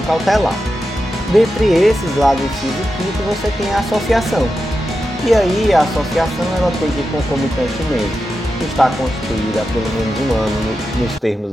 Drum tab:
CC |----------------|----------------|x---------------|----------------|
RD |x---x---x---x---|x---x---x---x---|----x---x---x---|x---x---x---x---|
SD |--o---o---o---o-|--o---o---o---o-|--o---o---o---o-|--o---o---o---o-|
BD |o---o---o---o--o|o---o---o---o--o|o---o---o---o--o|o---o---o---o--o|

CC |----------------|----------------|----------------|----------------|
RD |x---x---x---x---|x---x-----------|x---x---x---x---|x---x---x---x---|
SD |--o---o---o---o-|--o---o-o---o-o-|--o---o---o---o-|--o---o---o---o-|
BD |o---o---o---o--o|o---o---o---o---|o---o--oo---o--o|o---o--oo---o--o|

CC |----------------|
RD |x---x---x---x---|
SD |--o---o---o---o-|
BD |o---o--oo---o---|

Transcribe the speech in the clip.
cautelar. Dentre esses, lá no inciso 5 você tem a associação. E aí a associação ela tem que concomitantemente está constituída há pelo menos um ano no, nos termos